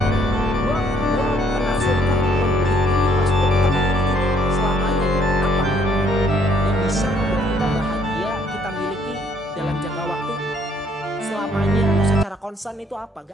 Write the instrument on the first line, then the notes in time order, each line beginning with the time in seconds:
pipe organ
Already playing: D1 D2
0.11 D5
0.32 A4
0.54 D5
0.75 F#5
0.96 D5
1.01 D4
1.17 A4
1.38 F#5
1.59 D5
1.80 F#1 F#2 A5
2.01 D5
2.22 A4
2.43 D5
2.65 A5
2.86 D5
2.91 D4
3.07 A4
3.29 A5
3.50 D5
3.71 F#1 F#2 A5
3.93 D5
4.14 C5
4.36 D5
4.57 A5
4.78 D5
4.84 D4
5.00 C5
5.21 A5
5.42 D5
5.64 G1 G2 G5
5.85 D5
6.06 A#4
6.28 G1 G2 E5
6.50 D5
6.72 A#4
6.94 A1 A2 G5
7.15 C#5
7.38 B4
7.59 D2 D3 F#5
7.81 D5
8.03 A4
8.25 D5
8.47 F#5
8.69 D5
8.74 D4
8.91 A4
9.13 F#5
9.35 D5
9.57 D2 D3
9.73 D4
9.89 F4
10.05 A4
10.21 D5
10.38 A4
10.54 F5
10.70 D5
10.86 A4
11.02 F4
11.18 A3
11.35 D4
11.50 G1 G2
11.66 A#3
11.82 E4
11.99 G4
12.15 E5